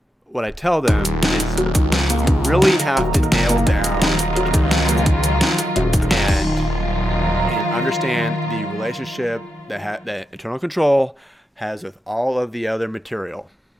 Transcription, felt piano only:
0.88 0.93 D#3 loud
1.23 1.36 D#3 medium
1.58 1.66 F#3 medium
1.75 1.84 D#3 loud
2.10 2.23 A#3 medium
2.27 2.33 D#3 loud
2.62 2.76 D#3 medium
2.97 3.06 F#3 medium
3.14 3.23 D#3 loud
3.49 3.63 A#3 medium
3.67 3.72 D#3 loud
4.02 4.15 D#3 medium
4.37 4.45 F#3 medium
4.54 4.63 D#3 loud
4.89 5.02 A#3 medium
5.06 5.12 D#3 loud
5.41 5.55 D#3 medium
5.76 5.85 F#3 medium
5.93 6.02 D#3 loud
6.28 6.61 D#3 medium

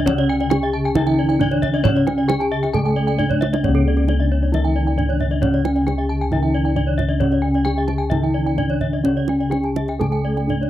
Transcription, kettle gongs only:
0.00 0.47 C#3 medium
0.06 1.36 C#4 medium
0.50 0.58 D4 soft
0.95 2.25 C#3 medium
1.40 1.48 D4 soft
1.83 3.14 C#4 medium
2.74 4.04 C#3 medium
3.18 3.26 D4 soft
3.64 4.94 C#4 soft
3.68 6.30 C#2 medium
4.09 4.16 D4 soft
4.98 5.06 D4 soft
5.41 6.72 C#4 medium
5.86 5.94 D4 soft
6.31 7.62 C#3 medium
6.76 6.84 D4 soft
7.21 8.53 C#4 medium
7.66 7.74 D4 soft
8.11 9.48 C#3 medium
8.58 8.66 D4 soft
9.04 10.45 C#4 medium
9.52 9.60 D4 soft
10.00 10.70 C#3 medium
10.49 10.57 D4 soft

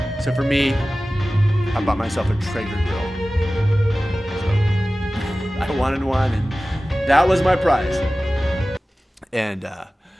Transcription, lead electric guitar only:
0.00 0.37 D#5 medium
0.41 0.57 C#5 medium
0.60 0.76 G#4 medium
0.80 1.86 F4 medium
2.47 2.63 F4 medium
2.67 2.82 G#4 medium
2.86 3.91 A#4 medium
3.95 4.12 C5 medium
4.14 4.30 A#4 medium
4.32 4.48 A#4 medium
4.51 4.68 G#4 medium
4.69 5.76 G#4 medium
6.92 7.09 C#5 loud
7.11 7.28 F#4 medium
7.29 7.46 C#5 medium
7.47 7.65 C#5 loud
7.68 7.85 F#4 medium
7.86 8.02 C#5 medium
8.03 8.21 C#5 loud
8.23 8.40 G#4 medium
8.42 8.59 C#5 medium
8.60 8.77 B4 medium

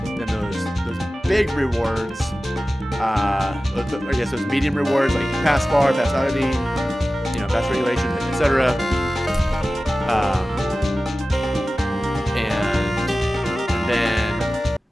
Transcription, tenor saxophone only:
4.86 5.02 D4 medium
5.00 5.46 F4 medium
5.47 5.84 D#4 loud
5.83 6.07 C4 medium
6.05 6.45 D4 medium
6.43 6.57 C4 medium
6.55 6.79 A#3 medium
6.78 7.25 D4 medium
7.49 7.94 C4 medium
7.96 8.64 A#3 medium
8.66 8.78 D4 loud
8.79 9.24 F4 loud
9.27 9.63 D#4 medium
9.62 9.84 C4 medium
9.85 10.24 D4 medium
10.23 10.34 C4 medium
10.35 10.60 A#3 medium
10.58 11.07 D4 medium
11.32 11.76 C4 medium
11.79 12.46 A#3 medium
12.49 12.64 D4 medium
12.62 13.08 F4 loud
13.08 13.45 G4 loud
13.44 13.58 F4 loud
13.56 13.67 G4 medium
13.67 13.91 F4 medium
13.91 14.41 F4 medium
14.40 14.77 D4 loud

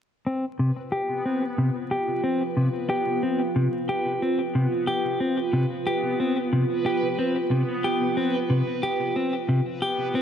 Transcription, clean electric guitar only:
0.26 0.44 C4 medium
0.59 0.70 C3 medium
0.92 1.24 G4 medium
1.26 1.43 C4 medium
1.58 1.69 C3 medium
1.91 2.23 G4 medium
2.24 2.42 C4 medium
2.57 2.68 C3 medium
2.90 3.21 G4 medium
3.23 3.41 C4 medium
3.56 3.67 C3 medium
3.89 4.21 G4 medium
4.22 4.40 C4 medium
4.55 4.66 C3 medium
4.87 5.19 G4 medium
5.20 5.39 C4 medium
5.53 5.64 C3 medium
5.87 6.18 G4 medium
6.20 6.38 C4 medium
6.53 6.64 C3 medium
6.86 7.17 G4 medium
7.19 7.37 C4 medium
7.51 7.62 C3 medium
7.84 8.16 G4 medium
8.17 8.35 C4 medium
8.50 8.61 C3 medium
8.83 9.15 G4 medium
9.16 9.34 C4 medium
9.49 9.60 C3 medium
9.82 10.14 G4 medium
10.15 10.21 C4 medium

